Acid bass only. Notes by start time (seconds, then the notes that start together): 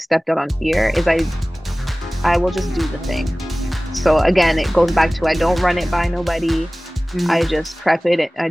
0.50 F2
0.63 F1
0.73 F2
0.86 C3
0.96 F2
1.09 F2
1.19 F2
1.32 F2
1.42 F2
1.55 F1
1.65 F2
1.78 C3
1.88 G#2
2.01 F2
2.11 F2
2.24 D#2
2.34 F2
2.47 F2
2.58 F2
2.70 C3
2.81 G#2
2.94 F3
3.04 F2
3.17 D#2
3.27 F2
3.40 F2
3.50 F2
3.63 G#2
3.73 G#2
3.86 F2
3.96 F2
4.09 F2
4.19 F2
4.32 F1
4.42 F2
4.55 C3
4.65 F2
4.78 F2
4.88 F2
5.01 F2
5.11 F2
5.24 F1
5.34 F2
5.47 C3
5.58 G#2
5.70 F2
5.81 F2
5.93 D#2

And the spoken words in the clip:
stepped out on fear is I I will just do the thing. So again, it goes back to I don't run it by nobody. Mm-hmm. I just prep it, I